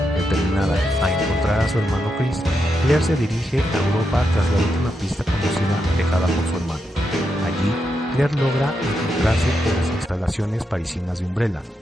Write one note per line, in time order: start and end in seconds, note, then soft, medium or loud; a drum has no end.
0.00 0.22 D2 loud
0.00 0.75 D3 medium
0.00 0.77 A3 medium
0.00 0.55 D4 medium
0.00 0.77 D4 medium
0.00 0.54 F#4 medium
0.00 0.55 A4 medium
0.00 0.15 D5 medium
0.16 0.60 A4 medium
0.16 kick medium
0.16 closed hi-hat medium
0.27 0.57 D2 medium
0.33 snare loud
0.33 closed hi-hat medium
0.60 0.69 D2 medium
0.60 0.76 B4 medium
0.60 closed hi-hat medium
0.74 1.00 C#2 medium
0.74 2.44 C#3 medium
0.74 2.46 G#3 medium
0.74 1.39 C#4 medium
0.74 1.39 E4 medium
0.74 1.39 G#4 medium
0.74 2.26 E5 medium
0.74 kick loud
0.74 closed hi-hat medium
0.80 2.47 C#4 medium
1.04 closed hi-hat medium
1.13 1.21 C#3 medium
1.18 1.55 C#2 medium
1.18 snare loud
1.18 closed hi-hat medium
1.46 kick medium
1.46 closed hi-hat medium
1.60 1.97 G#1 medium
1.60 2.23 C#4 medium
1.60 2.23 E4 medium
1.60 2.23 G#4 medium
1.60 kick loud
1.60 closed hi-hat medium
1.88 kick medium
1.88 closed hi-hat medium
2.45 3.12 E1 medium
2.45 3.15 E2 medium
2.45 3.16 B2 medium
2.45 3.16 E3 loud
2.45 3.07 B3 medium
2.45 3.07 E4 medium
2.45 3.07 G#4 loud
2.45 kick loud
2.45 crash loud
2.73 open hi-hat medium
2.87 snare medium
2.87 open hi-hat medium
3.15 muted fingered electric bass stroke soft
3.15 muted overdriven electric guitar stroke medium
3.15 open hi-hat medium
3.30 open hi-hat medium
3.58 3.71 A1 medium
3.58 3.72 A2 medium
3.58 3.73 E3 loud
3.58 3.73 A3 loud
3.58 3.73 B3 medium
3.58 3.73 E4 medium
3.58 3.74 G#4 loud
3.58 kick loud
3.58 open hi-hat medium
3.72 4.12 G1 loud
3.72 4.15 G2 medium
3.72 4.15 D3 medium
3.72 4.09 G3 medium
3.72 4.16 G3 medium
3.72 4.09 D4 medium
3.72 4.09 G4 loud
3.72 snare loud
3.72 open hi-hat medium
4.00 open hi-hat medium
4.15 4.81 E1 medium
4.15 4.84 E2 medium
4.15 4.85 B2 medium
4.15 4.85 E3 loud
4.15 4.77 B3 medium
4.15 4.77 E4 medium
4.15 4.77 G#4 medium
4.15 kick loud
4.15 open hi-hat medium
4.42 open hi-hat medium
4.56 snare loud
4.56 open hi-hat medium
4.85 muted fingered electric bass stroke soft
4.85 muted overdriven electric guitar stroke medium
4.85 open hi-hat medium
4.99 open hi-hat medium
5.27 5.41 A1 medium
5.27 5.42 A2 medium
5.27 5.42 E3 loud
5.27 5.42 A3 loud
5.27 5.42 B3 medium
5.27 5.42 E4 medium
5.27 5.42 G#4 loud
5.27 kick loud
5.27 open hi-hat medium
5.41 5.81 G1 medium
5.41 5.84 G2 medium
5.41 5.84 D3 medium
5.41 5.78 G3 medium
5.41 5.85 G3 loud
5.41 5.78 D4 medium
5.41 5.78 G4 loud
5.41 snare loud
5.41 open hi-hat medium
5.69 open hi-hat medium
5.83 6.50 E1 medium
5.83 6.53 E2 medium
5.83 6.54 B2 medium
5.83 6.54 E3 loud
5.83 6.45 B3 medium
5.83 6.45 E4 medium
5.83 6.45 G#4 medium
5.83 kick loud
5.83 open hi-hat medium
6.11 open hi-hat medium
6.26 snare loud
6.26 open hi-hat medium
6.54 muted fingered electric bass stroke soft
6.54 muted overdriven electric guitar stroke medium
6.54 open hi-hat medium
6.68 open hi-hat medium
6.95 7.10 A1 medium
6.95 7.11 A2 medium
6.95 7.11 E3 loud
6.95 7.11 A3 loud
6.95 7.10 B3 medium
6.95 7.10 E4 medium
6.95 7.10 B4 medium
6.95 kick loud
6.95 open hi-hat medium
7.10 7.50 G1 medium
7.10 7.53 G2 medium
7.10 7.53 D3 medium
7.10 7.48 G3 medium
7.10 7.54 G3 medium
7.10 7.48 D4 medium
7.10 7.48 G4 medium
7.10 snare loud
7.10 open hi-hat medium
7.38 open hi-hat medium
7.52 8.22 E2 medium
7.52 8.22 B2 loud
7.52 8.23 E3 loud
7.52 8.14 B3 medium
7.52 8.14 E4 medium
7.52 8.14 G#4 loud
8.23 muted overdriven electric guitar stroke medium
8.36 8.79 A#2 medium
8.36 8.80 F3 medium
8.36 8.59 A#3 medium
8.36 8.80 A#3 loud
8.36 8.60 F4 medium
8.36 8.60 A#4 loud
8.64 8.79 A#3 medium
8.64 8.79 F4 medium
8.64 8.79 A#4 medium
8.79 9.06 E2 medium
8.79 9.06 B2 medium
8.79 9.07 E3 medium
8.79 9.16 B3 medium
8.79 9.16 E4 medium
8.79 9.16 G#4 loud
8.79 snare medium
8.94 snare medium
9.08 9.21 B2 medium
9.08 9.22 F#3 medium
9.08 9.22 B3 loud
9.08 snare medium
9.16 snare medium
9.22 9.88 E1 medium
9.22 9.90 E2 medium
9.22 9.91 B2 medium
9.22 9.92 E3 loud
9.22 kick loud
9.22 crash loud
9.22 crash medium
9.50 crash medium
9.64 snare loud
9.64 crash medium
9.91 muted overdriven electric guitar stroke medium
9.91 muted fingered electric bass stroke soft
9.91 crash medium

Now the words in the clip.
Determinada a encontrar a su hermano Chris, Claire se dirige a Europa tras la última pista conocida dejada por su hermano. Allí, Claire logra infiltrarse en las instalaciones parisinas de Umbrella,